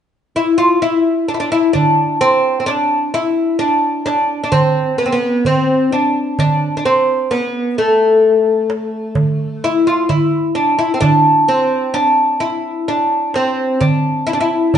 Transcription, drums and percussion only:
1.75 darbuka dum
2.68 darbuka tek
4.07 darbuka tek
4.52 darbuka dum
5.45 darbuka dum
6.39 darbuka dum
7.32 darbuka tek
8.70 darbuka tek
9.15 darbuka dum
10.10 darbuka dum
11.02 darbuka dum
11.95 darbuka tek
13.34 darbuka tek
13.81 darbuka dum
14.74 darbuka dum

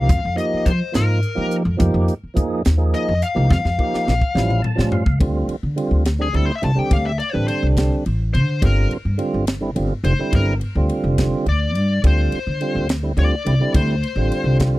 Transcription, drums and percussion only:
0.09 kick, closed hi-hat
0.38 closed hi-hat
0.66 kick, closed hi-hat
0.94 snare, closed hi-hat
1.23 closed hi-hat
1.51 closed hi-hat
1.80 kick, closed hi-hat
2.08 closed hi-hat
2.37 kick, closed hi-hat
2.65 snare, closed hi-hat
2.94 closed hi-hat
3.22 closed hi-hat
3.51 kick, snare
3.66 snare
3.79 kick
3.94 snare
4.08 snare
4.21 kick
4.37 snare
4.50 mid tom
4.64 mid tom
4.79 snare
4.92 floor tom
5.06 kick
5.21 kick, ride
5.49 ride
5.78 ride
6.05 snare, ride
6.34 ride
6.63 ride
6.91 kick, ride
7.20 ride
7.48 ride
7.77 kick, snare, ride
8.06 ride
8.35 ride
8.62 kick, ride
8.91 ride
9.19 ride
9.47 snare, ride
9.76 ride
10.04 ride
10.33 kick, ride
10.61 ride
10.89 ride
11.18 kick, snare, ride
11.46 ride
11.75 ride
12.04 kick, ride
12.32 ride
12.61 ride
12.89 snare, ride
13.17 ride
13.46 ride
13.74 kick, ride
14.03 ride
14.32 ride
14.60 kick, snare, ride

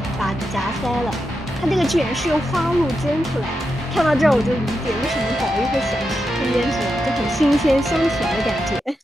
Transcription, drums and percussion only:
0.05 kick, open hi-hat
0.14 kick
0.40 snare, open hi-hat
0.76 kick, open hi-hat
0.85 kick
1.12 snare, open hi-hat
1.47 kick, open hi-hat
1.56 kick
1.83 snare, open hi-hat
2.19 kick, open hi-hat
2.28 kick
2.54 snare, open hi-hat
2.90 kick, open hi-hat
2.98 kick
3.24 snare, open hi-hat
3.60 kick, open hi-hat
3.69 kick
3.96 snare, open hi-hat
4.31 kick, open hi-hat
4.41 kick
4.67 snare, open hi-hat
4.86 snare
5.03 kick, crash
5.12 kick
5.21 kick
5.30 kick
5.39 kick, snare, crash
5.48 kick
5.56 kick
5.65 kick
5.74 kick, crash
5.83 kick
5.92 kick
6.01 kick
6.10 kick, snare, crash
6.18 kick
6.27 kick
6.36 kick
6.45 kick, crash
6.54 kick
6.63 kick
6.72 kick
6.81 kick, snare, crash
6.90 kick
6.98 kick
7.07 kick
7.16 kick, crash
7.25 kick
7.34 kick
7.43 kick
7.52 kick, snare, crash
7.61 kick
7.70 kick
7.79 kick
7.87 kick, crash
7.96 kick
8.05 kick
8.14 kick
8.22 kick, snare, crash
8.31 kick
8.40 kick
8.49 kick
8.58 kick, crash
8.67 kick
8.75 kick

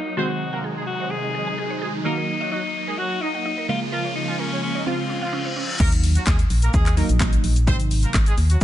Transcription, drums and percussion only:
5.80 kick, crash, shaker
5.92 closed hi-hat, shaker
6.04 open hi-hat, shaker
6.15 closed hi-hat, shaker
6.27 kick, snare, clap, shaker
6.39 closed hi-hat, shaker
6.50 open hi-hat, shaker
6.62 closed hi-hat, shaker
6.73 kick, shaker
6.86 clap, closed hi-hat, shaker
6.97 open hi-hat, shaker
7.09 closed hi-hat, shaker
7.20 kick, snare, clap, shaker
7.33 closed hi-hat, shaker
7.44 open hi-hat, shaker
7.56 closed hi-hat, shaker
7.67 kick, shaker
7.80 closed hi-hat, shaker
7.91 open hi-hat, shaker
8.03 closed hi-hat, shaker
8.14 kick, snare, clap, shaker
8.26 closed hi-hat, shaker
8.38 open hi-hat, shaker
8.50 closed hi-hat, shaker

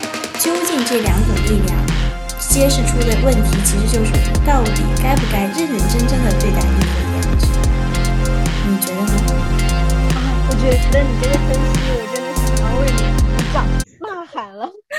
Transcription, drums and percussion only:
0.03 snare, closed hi-hat
0.14 snare
0.24 kick, snare, closed hi-hat
0.34 snare
0.44 snare
0.55 snare
0.65 snare
0.79 snare
0.92 snare
1.06 kick, closed hi-hat, crash
1.37 closed hi-hat
1.47 closed hi-hat
1.68 closed hi-hat
1.88 snare, closed hi-hat
2.29 closed hi-hat
2.50 open hi-hat
2.61 closed hi-hat
2.70 closed hi-hat
3.02 closed hi-hat
3.12 closed hi-hat
3.32 closed hi-hat
3.53 snare, closed hi-hat
3.94 closed hi-hat
4.14 kick, open hi-hat
4.25 closed hi-hat
4.35 kick, closed hi-hat
4.66 closed hi-hat
4.76 closed hi-hat
4.97 closed hi-hat
5.17 snare, closed hi-hat
5.58 closed hi-hat
5.79 open hi-hat
5.89 closed hi-hat
5.99 closed hi-hat
6.31 closed hi-hat
6.40 closed hi-hat
6.61 closed hi-hat
6.81 snare, closed hi-hat
7.23 closed hi-hat
7.33 kick
7.43 kick, open hi-hat
7.54 closed hi-hat
7.64 kick, closed hi-hat
7.95 closed hi-hat
8.05 closed hi-hat
8.25 closed hi-hat
8.46 snare, closed hi-hat
8.87 closed hi-hat
9.07 open hi-hat
9.18 closed hi-hat
9.28 closed hi-hat
9.59 closed hi-hat
9.69 closed hi-hat
9.90 closed hi-hat
10.10 snare, closed hi-hat
10.51 closed hi-hat
10.72 kick, open hi-hat
10.82 closed hi-hat
10.92 kick, closed hi-hat
11.24 closed hi-hat
11.34 closed hi-hat
11.54 closed hi-hat
11.75 snare, closed hi-hat
12.16 closed hi-hat
12.36 open hi-hat
12.47 closed hi-hat
12.57 closed hi-hat
12.88 closed hi-hat
12.98 closed hi-hat
13.18 kick, closed hi-hat
13.39 snare, closed hi-hat
13.80 closed hi-hat

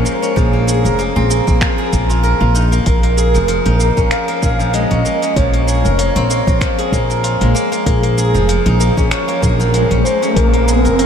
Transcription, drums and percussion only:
0.06 shaker
0.23 shaker
0.37 kick, shaker
0.68 shaker
0.86 shaker
1.00 shaker
1.31 shaker
1.47 kick, shaker
1.61 finger snap, kick, shaker
1.93 kick, shaker
2.10 shaker
2.24 shaker
2.55 shaker
2.73 shaker
2.86 kick, open hi-hat, shaker
3.03 open hi-hat
3.18 shaker
3.35 shaker
3.48 open hi-hat, shaker
3.66 open hi-hat
3.80 shaker
3.97 kick, shaker
4.11 finger snap, open hi-hat, shaker
4.28 open hi-hat
4.43 kick, shaker
4.60 shaker
4.74 open hi-hat, shaker
4.91 kick, open hi-hat
5.06 shaker
5.22 open hi-hat, shaker
5.36 kick, open hi-hat, shaker
5.54 open hi-hat
5.68 shaker
5.85 shaker
5.99 open hi-hat, shaker
6.16 open hi-hat
6.31 shaker
6.47 kick, shaker
6.61 finger snap, kick, open hi-hat, shaker
6.79 open hi-hat
6.92 kick, shaker
7.11 shaker
7.24 open hi-hat, shaker
7.41 open hi-hat
7.56 shaker
7.72 open hi-hat, shaker
7.86 kick, open hi-hat, shaker
8.03 open hi-hat
8.18 shaker
8.35 shaker
8.49 open hi-hat, shaker
8.66 open hi-hat
8.81 shaker
8.97 kick, shaker
9.11 finger snap, open hi-hat, shaker
9.29 open hi-hat
9.43 kick, shaker
9.61 shaker
9.74 open hi-hat, shaker
9.91 kick, open hi-hat
10.06 shaker
10.23 open hi-hat, shaker
10.36 kick, open hi-hat, shaker
10.54 open hi-hat
10.68 shaker
10.85 open hi-hat, shaker
10.99 open hi-hat, shaker

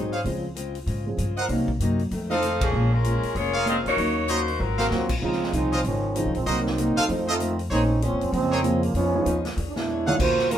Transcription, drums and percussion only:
0.13 open hi-hat
0.25 open hi-hat
0.56 closed hi-hat
0.75 open hi-hat
0.87 open hi-hat
1.18 closed hi-hat
1.37 open hi-hat
1.49 open hi-hat
1.68 kick
1.80 closed hi-hat
1.99 open hi-hat
2.11 open hi-hat
2.42 closed hi-hat
2.61 kick, ride
3.04 closed hi-hat
3.23 open hi-hat
3.35 open hi-hat
3.67 closed hi-hat
3.86 open hi-hat
3.98 open hi-hat
4.29 closed hi-hat
4.48 open hi-hat
4.79 snare
4.91 snare
5.09 kick, crash
5.32 snare
5.43 snare
5.53 closed hi-hat
5.72 open hi-hat
5.84 open hi-hat
6.16 closed hi-hat
6.35 open hi-hat
6.47 open hi-hat
6.66 snare
6.78 closed hi-hat
6.97 open hi-hat
7.09 open hi-hat
7.40 closed hi-hat
7.59 open hi-hat
7.71 open hi-hat
8.02 closed hi-hat
8.21 open hi-hat
8.33 open hi-hat
8.64 closed hi-hat
8.83 open hi-hat
8.95 open hi-hat
9.26 closed hi-hat
9.45 snare, open hi-hat
9.57 open hi-hat
9.76 snare
10.07 mid tom
10.20 kick, crash
10.39 snare
10.51 closed hi-hat

